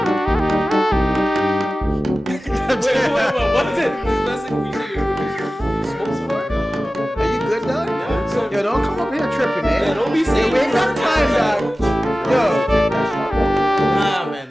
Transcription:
0.04 G3 D4 D#4 F#4, davul high
0.18 davul high
0.25 D#2 D#4 G4, davul low
0.35 F#4 A4
0.39 D#4 G4, davul high
0.50 G3 D#4, davul high
0.61 davul high
0.68 G3 D#4 F#4 A4, davul high
0.82 davul high
0.90 C2 D#4 G4, davul low
1.03 davul high
1.15 G3 D#4, davul high
1.27 davul high
1.36 G2, davul high
1.49 davul high
1.60 G3 D#4, davul high
1.71 davul high
1.81 D2, davul low
2.05 F#3 C4, davul high
2.16 davul high
2.25 F#3 C4, davul high
2.37 davul high
2.47 G1 D3 A#3 G4, davul low
2.71 D3 A#3 A4, davul high
2.91 D2 D3 A#3 A#4, davul high
3.15 D3 A#3 C#5, davul high
3.28 davul high
3.37 G1 D3 A#3 D5, davul low
3.61 D3 A#3 A#4, davul high
3.71 davul high
3.82 D3 A#3 G4, davul high
4.03 G1 D3 A#3 A4, davul low
4.26 D3 A#3 G4, davul high
4.48 D2 D3 A#3 G4, davul high
4.73 D3 A#3 A4, davul high
4.84 davul high
4.94 G1 D3 A#3 G4, davul low
5.17 D3 A#3, davul high
5.29 davul high
5.38 D3 A#3 G4, davul high
5.59 A1 C#3 A3 A4, davul low
5.83 C#3 A3 A#4, davul high
6.04 E2 C#3 A3 A4, davul high
6.28 C#3 A3 C#5, davul high
6.41 davul high
6.49 A1 C#3 A3 D5, davul low
6.74 C#3 A3, davul high
6.84 C#5, davul high
6.95 C#3 A3 C#5, davul high
7.16 A1 C#3 A3 A4, davul low
7.29 davul high
7.40 C#3 A3 A#4, davul high
7.52 davul high
7.62 E2 C#3 A3 A4, davul high
7.76 davul high
7.85 C#3 A3 F4 A4, davul high
8.00 davul high
8.06 A1 C#3 A3 A4 C#5, davul low
8.30 C#3 A3, davul high
8.43 davul high
8.50 C#3 A3
8.54 davul high
8.65 davul high
8.71 G1 D3 A#3 D4 A4, davul low
8.95 D3 A#3 G4 A#4, davul high
9.11 A#4 D5
9.16 D2 D3 A#3 A#4 C#5, davul high
9.41 D3 A#3 A#4 D5, davul high
9.54 davul high
9.61 G1 D3 A#3 A#4 E5, davul low
9.83 D3 A#3, davul high
9.95 davul high
10.05 D3 A#3, davul high
10.25 G1 D3 A#3 D4 G4, davul low
10.50 D3 A#3 F4 A4, davul high
10.71 D2 D3 A#3 G4 A#4, davul high
10.95 D3 A#3 A4 C#5, davul high
11.07 davul high
11.16 G1 D3 A#3 A#4 D5, davul low
11.38 D3 A#3, davul high
11.48 davul high
11.58 D3 A#3, davul high
11.79 A1 C#3 A3 E4 G4, davul low
12.03 C#3 A3 F4 A4, davul high
12.24 E2 C#3 A3 E4 A#4, davul high
12.47 C#3 A3 A4 C#5, davul high
12.60 davul high
12.67 A1 A3 A4 D5, davul low
12.71 C#3
12.90 C#3 G4 A#4, davul high
12.94 A3
13.03 davul high
13.10 C#3 F4 A4, davul high
13.14 A3
13.31 G1 A#3 D4 G4, davul low
13.35 D3
13.46 davul high
13.57 D3 A#3, davul high
13.67 davul high
13.78 D2 D3 A#3, davul high
13.90 davul high
14.01 D3 A#3, davul high
14.14 davul high
14.23 D3 A#3

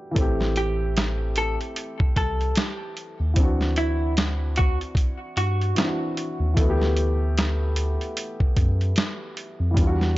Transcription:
Already playing: G4
0.11 E3 A3
0.16 A1 C4, kick, closed hi-hat
0.21 G4
0.41 snare
0.56 G4, closed hi-hat
0.97 snare, closed hi-hat
1.36 A4, closed hi-hat
1.61 closed hi-hat
1.76 closed hi-hat
2.00 kick
2.16 C2 A4, kick, closed hi-hat
2.41 closed hi-hat
2.56 G4, snare, closed hi-hat
2.97 closed hi-hat
3.20 D#2
3.34 D2 E3 C4, kick, closed hi-hat
3.40 D4 F#4
3.61 snare
3.76 E4, closed hi-hat
4.17 snare, closed hi-hat
4.56 F#4, kick, closed hi-hat
4.81 closed hi-hat
4.95 kick, closed hi-hat
5.37 G2 F#4, closed hi-hat
5.61 closed hi-hat
5.75 E3 C4 D4, snare, closed hi-hat
5.80 E4
5.86 F#4
6.17 closed hi-hat
6.40 D#2
6.54 E3 A3, kick, closed hi-hat
6.60 B3 F#4
6.70 G4
6.81 snare
6.97 closed hi-hat
7.38 snare, closed hi-hat
7.76 closed hi-hat
8.01 closed hi-hat
8.17 closed hi-hat
8.40 kick
8.57 F#2, kick, closed hi-hat
8.81 closed hi-hat
8.96 snare, closed hi-hat
9.37 closed hi-hat
9.60 F2
9.71 E3 G3
9.77 E2 D4 F4, kick, closed hi-hat
9.87 F#4
10.01 snare

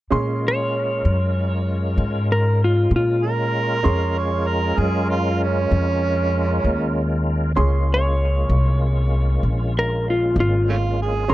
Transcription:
0.10 A#2 G#3 C#4 F4 G#4 A#4 C6
0.48 C#5
1.05 F#2
1.98 G#2
2.32 A#4
2.64 F4
2.91 A#2
2.96 F4
3.23 A#4
3.83 F2 G#3 C#4 F4 G#4 A#4 C6
4.18 C#5
4.47 A#4
4.78 F#2 G#4
5.10 F4
5.43 C#4
5.71 F2
6.64 D#2
7.55 C#2 G#3 A#3 C#4 F4 G#4 C6
7.94 C#5
8.49 C2
9.43 A#1
9.79 A#4
10.10 F4
10.36 G#1
10.40 F4
10.69 A3 C#4 F4
11.02 G#4
11.28 A#1 D3 G#3 B3 C#4 F#4 G#4 C6

